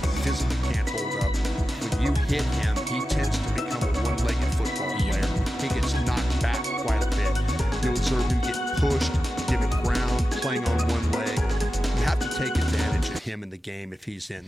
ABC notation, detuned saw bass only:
X:1
M:4/4
L:1/16
Q:"Swing 16ths" 1/4=127
K:C#dor
V:1 name="Detuned saw bass" clef=bass
C,,3 B,,,2 C,, z4 G,,,3 G,,, z2 | C,,3 B,,,2 C,, z4 G,,,3 G,,, z2 | C,,3 B,,,2 C,, z4 G,,,3 G,,, z2 | C,,3 B,,,2 C,, z4 B,,, G,,,4 E,, |
G,,,3 F,,,2 G,,, z4 D,,3 D,, z2 | G,,,3 F,,,2 G,,, z4 D,,3 D,, z2 | G,,,3 F,,,2 G,,, z4 D,,3 D,, z2 |]